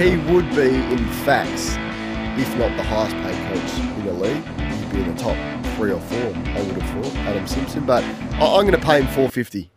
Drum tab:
HH |o---o---o---o---|o---o---o-------|o---o---o---o---|o---o---o---o---|
SD |----o-------o---|----o-------o-oo|o---o---o---o---|o---o---o---o---|
BD |o-oo--o-o-----o-|--oo--o-o-------|o------o--o--o--|o------o--o--o--|

HH |o---o---o---o---|
SD |o---o---o---o---|
BD |o------o--o--o--|